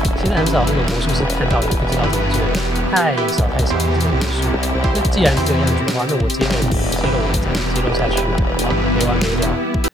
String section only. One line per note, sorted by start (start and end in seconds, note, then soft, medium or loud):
0.00 3.34 E4 medium
0.05 3.35 E3 medium
0.05 6.67 G4 medium
0.05 3.35 B4 medium
3.38 6.68 C3 medium
3.38 6.68 C4 medium
3.38 6.68 E4 medium
6.71 9.88 E3 medium
6.71 9.88 E4 medium
6.71 9.88 G4 medium
6.71 9.88 B4 medium